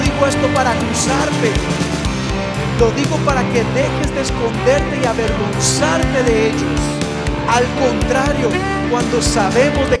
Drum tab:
CC |----------------|x---x---x---x---|x---x---x---x---|x---x---x---x---|
RD |x-x-x-x---------|----------------|----------------|----------------|
SD |----o---oooooooo|--------o-------|--------o-------|--------o-------|
T2 |----------------|----------------|----------------|----------------|
FT |----------------|----------------|----------------|----------------|
BD |o-----------o---|o-o---o---o-----|o-o---o---o-----|o-o---o---o-----|

CC |x---x---x-------|
RD |----------------|
SD |--------o--oo---|
T2 |--------------o-|
FT |---------------o|
BD |o-o-------o-----|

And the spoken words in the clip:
digo esto para acusarte. Lo digo para que dejes de esconderte y avergonzarte de ellos. Al contrario, cuando sabemos de